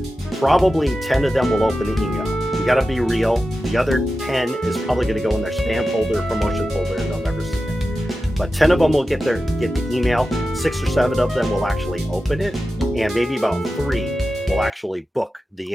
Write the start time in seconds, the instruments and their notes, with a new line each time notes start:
Already playing: fm electric piano B3 D4 F#4 G#4
0.04 closed hi-hat
0.18 fingered electric bass F#1, snare, closed hi-hat
0.25 alto saxophone D#4
0.31 alto saxophone E4, snare
0.46 fingered electric bass E1, closed hi-hat
0.59 fingered electric bass E2, kick, closed hi-hat
0.74 closed hi-hat
0.87 alto saxophone B4, kick, closed hi-hat
1.02 closed hi-hat
1.14 fingered electric bass G#1, kick, closed hi-hat
1.29 closed hi-hat
1.41 fingered electric bass A1, fm electric piano B3 C4 E4 G4, alto saxophone A4, snare
1.48 fm electric piano C#4
1.56 fingered electric bass F#1, closed hi-hat
1.70 fingered electric bass E1, alto saxophone G4, closed hi-hat
1.84 fingered electric bass F#1, closed hi-hat
1.96 fingered electric bass G#1, fm electric piano A3 C4 D#4 F#4, alto saxophone G#4, kick, closed hi-hat
2.12 closed hi-hat
2.25 fingered electric bass G#1, alto saxophone A4, closed hi-hat
2.41 snare, closed hi-hat
2.52 fingered electric bass A1, snare
2.68 closed hi-hat
2.81 fingered electric bass F#1, alto saxophone F#4, kick, closed hi-hat
2.95 closed hi-hat
3.08 fingered electric bass A1, closed hi-hat
3.23 closed hi-hat
3.36 fingered electric bass G#1, kick, closed hi-hat
3.51 snare, closed hi-hat
3.64 fingered electric bass A1, snare
3.79 closed hi-hat
3.89 fingered electric bass C#2, fm electric piano B3 C#4 F4 G#4, kick, closed hi-hat
4.07 snare, closed hi-hat
4.19 alto saxophone G#4, closed hi-hat
4.34 closed hi-hat
4.47 alto saxophone A4, closed hi-hat
4.62 fingered electric bass F2, snare, closed hi-hat
4.76 alto saxophone B4, snare
4.90 fingered electric bass C#2, closed hi-hat
5.03 fingered electric bass C#3, alto saxophone C#5, kick, closed hi-hat
5.18 closed hi-hat
5.31 kick, closed hi-hat
5.46 closed hi-hat
5.58 fingered electric bass C#2, alto saxophone C#5, kick, closed hi-hat
5.73 snare, closed hi-hat
5.87 snare
6.01 fingered electric bass F1, closed hi-hat
6.14 fingered electric bass F#1, alto saxophone E5, snare, closed hi-hat
6.29 fingered electric bass F1, snare, closed hi-hat
6.40 fingered electric bass F#1, fm electric piano A3 C#4 E4 G#4, kick, closed hi-hat
6.57 closed hi-hat
6.70 fingered electric bass F#1, alto saxophone C#5, closed hi-hat
6.85 snare, closed hi-hat
6.98 fingered electric bass G#1, snare
7.12 closed hi-hat
7.25 fingered electric bass G#1, alto saxophone B4, kick, closed hi-hat
7.40 closed hi-hat
7.53 kick, closed hi-hat
7.68 fingered electric bass A1, closed hi-hat
7.81 fingered electric bass F#1, kick, closed hi-hat
7.95 fingered electric bass A1, snare, closed hi-hat
8.09 snare
8.24 fingered electric bass F#1, kick, closed hi-hat
8.36 fingered electric bass E1, kick, closed hi-hat
8.52 fingered electric bass F#1, closed hi-hat
8.63 fingered electric bass E1, fm electric piano B3 D4 F#4 G#4, kick, closed hi-hat
8.79 closed hi-hat
8.92 closed hi-hat
9.07 fingered electric bass F#1, closed hi-hat
9.20 alto saxophone E4, snare
9.35 fingered electric bass E1, closed hi-hat
9.48 fingered electric bass E2, kick, closed hi-hat
9.62 closed hi-hat
9.76 alto saxophone B4, kick, closed hi-hat
9.90 closed hi-hat
10.03 fingered electric bass G#1, kick, closed hi-hat
10.18 snare, closed hi-hat
10.30 fingered electric bass A1, fm electric piano B3 C#4 E4 G4, alto saxophone A4, snare
10.46 fingered electric bass F#1, closed hi-hat
10.59 fingered electric bass E1, alto saxophone G4, snare, closed hi-hat
10.74 fingered electric bass F#1, closed hi-hat
10.85 fingered electric bass G#1, fm electric piano C4 D#4 F#4 G#4, alto saxophone C5, kick, closed hi-hat
10.94 fm electric piano A4
11.01 closed hi-hat
11.14 fingered electric bass G#1, closed hi-hat
11.29 alto saxophone D#5, snare, closed hi-hat
11.42 fingered electric bass A1, alto saxophone C5, snare
11.57 closed hi-hat
11.70 fingered electric bass F#1, kick, closed hi-hat
11.85 closed hi-hat
11.97 fingered electric bass A1, closed hi-hat
12.13 closed hi-hat
12.26 fingered electric bass G#1, kick, closed hi-hat
12.41 snare, closed hi-hat
12.53 fingered electric bass A1, snare
12.69 closed hi-hat
12.79 fingered electric bass C#2, fm electric piano B3 C#4 F4 G#4, kick, closed hi-hat
12.97 closed hi-hat
13.09 alto saxophone G#4, closed hi-hat
13.24 closed hi-hat
13.37 alto saxophone A4, closed hi-hat
13.51 fingered electric bass F2, closed hi-hat
13.65 alto saxophone B4, snare
13.79 fingered electric bass C#2, closed hi-hat
13.92 fingered electric bass C#3, alto saxophone C#5, kick, closed hi-hat
14.06 closed hi-hat
14.20 kick, closed hi-hat
14.35 closed hi-hat
14.47 fingered electric bass C#2, alto saxophone C#5, kick, closed hi-hat
14.62 snare, closed hi-hat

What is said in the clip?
probably 10 of them will open the email. We got to be real. The other 10 is probably going to go in their spam folder, promotion folder, and they'll never see it. But 10 of them will get their get the email. Six or seven of them will actually open it, and maybe about three will actually book the Right.